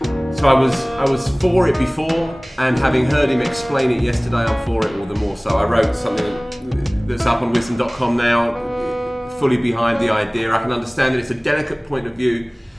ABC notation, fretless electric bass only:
X:1
M:4/4
L:1/16
Q:"Swing 16ths" 1/4=88
K:D#phr
V:1 name="Fretless electric bass" clef=bass
D,,2 z4 z C,, A,,,2 z6 | D,,2 z4 z C,, A,,,2 z6 | E,,2 z4 z C,, G,,,2 z6 | z16 |]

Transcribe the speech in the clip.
So I was I was for it before, and having heard him explain it yesterday, I'm for it all the more. So I wrote something that's up on wisden.com now, fully behind the idea. I can understand that it's a delicate point of view